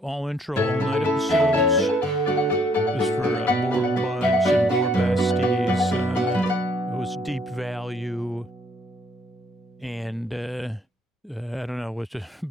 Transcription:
0.56 nylon-string guitar A2, charango E4 A4 C#5 E5 A5
0.80 nylon-string guitar A3 C#4 E4, charango E4 A4 E5 A5
0.92 charango E4 A4 A5
1.04 nylon-string guitar A3 C#4 E4, charango E4 A4 E5 A5
1.29 nylon-string guitar E2, charango E4 A4 E5 A5, pan flute E5
1.40 charango E4 A4 A5
1.53 nylon-string guitar A3 C#4 E4, charango E4 A4 C#5 E5 A5, pan flute C#5
1.77 nylon-string guitar A3 C#4 E4, charango E4 A4 E5 A5, pan flute B4
1.89 charango E4 A4 A5
2.01 nylon-string guitar D3, charango A4 D5 F#5
2.05 pan flute A4
2.25 nylon-string guitar A3 D4 F#4, charango A4 D5 F#5
2.37 charango D5 F#5
2.50 nylon-string guitar A3 D4 F#4, charango A4 D5 F#5
2.74 nylon-string guitar A2, charango A4 D5 F#5
2.87 charango D5 F#5
2.99 nylon-string guitar A3 D4 F#4, charango A4 D5 F#5
3.23 nylon-string guitar A3 D4 F#4, charango A4 D5 F#5
3.35 charango D5 F#5
3.47 nylon-string guitar B2, charango B4 D5 F#5
3.71 nylon-string guitar B3 D4 F#4, charango B4 D5 F#5
3.84 charango D5 F#5
3.96 nylon-string guitar B3 D4 F#4, charango B4 D5 F#5
4.21 nylon-string guitar F#2, charango B4 D5 F#5, pan flute E5
4.33 charango D5 F#5
4.45 nylon-string guitar B3 D4 F#4, charango B4 D5 F#5, pan flute D5
4.69 nylon-string guitar B3 D4 F#4, charango B4 D5 F#5, pan flute F#5
4.82 charango D5 F#5
4.94 nylon-string guitar F#2, charango B4 D5 F#5, pan flute B4
5.17 nylon-string guitar B3 D4 F#4, charango B4 D5 F#5
5.30 charango D5 F#5
5.42 nylon-string guitar B3 D4 F#4, charango B4 D5 F#5
5.67 nylon-string guitar F#2, charango B4 D5 F#5
5.79 charango D5 F#5
5.91 nylon-string guitar B3 D4 F#4 D5, charango B4 D5 F#5
6.15 nylon-string guitar B3 D4 F#4 F#5, charango B4 D5 F#5
6.27 charango D5 F#5
6.32 nylon-string guitar B2 F#3, charango B4
6.39 nylon-string guitar D4 F#4
6.43 nylon-string guitar B4, charango D5
6.49 nylon-string guitar F#5, charango F#5

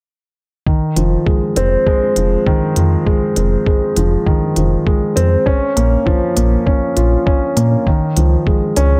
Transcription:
0.67 upright piano D#3, kick
0.96 analog synth bass F1, upright piano F3, closed hi-hat
1.26 upright piano G#3, kick
1.56 analog synth bass F1, upright piano C4, closed hi-hat
1.87 upright piano G#3, kick
2.16 analog synth bass F1, upright piano F3, closed hi-hat
2.47 upright piano D#3, kick
2.76 analog synth bass F2, upright piano F3, closed hi-hat
3.07 upright piano G#3, kick
3.36 analog synth bass F1, upright piano C4, closed hi-hat
3.66 upright piano G#3, kick
3.96 analog synth bass F1, upright piano F3, closed hi-hat
4.26 upright piano D#3, kick
4.56 analog synth bass F1, upright piano F3, closed hi-hat
4.87 upright piano G#3, kick
5.16 analog synth bass F2, upright piano C4, closed hi-hat
5.46 upright piano C#4, kick
5.76 analog synth bass A#1, upright piano A#3, closed hi-hat
6.06 upright piano F3, kick
6.36 analog synth bass A#1, upright piano A#3, closed hi-hat
6.66 upright piano C#4, kick
6.97 analog synth bass A#1, upright piano F4, closed hi-hat
7.26 upright piano C#4, kick
7.56 analog synth bass A#2, upright piano A#3, closed hi-hat
7.87 upright piano D#3, kick
8.17 analog synth bass C#2, upright piano F3, closed hi-hat
8.47 upright piano G#3, kick
8.76 analog synth bass C#2, upright piano C#4, closed hi-hat

